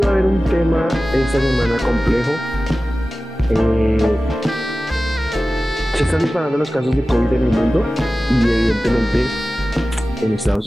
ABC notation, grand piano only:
X:1
M:4/4
L:1/16
Q:"Swing 16ths" 1/4=68
K:Bbdor
V:1 name="Grand piano"
[B,DEAc]2 [B,DEAB] [B,DEAc] [=A,^C=E^G=B]3 z [_B,_E=G_A=c]6- [B,EGAc] z | [B,=D=E=Ac]2 [B,DEA=d] [B,DEAc]4- [B,DEAc] [=A,_EFGc]6- [A,EFGc] z | [B,DEAc]2 [B,DEAe] [B,DEAB] [=A,^C=E^G=B]3 z [_A,=C_E=G_B]6- [A,CEGB] z |]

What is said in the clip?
va a haber un tema esta semana complejo. Eh, se están disparando los casos de COVID en el mundo y evidentemente en Estados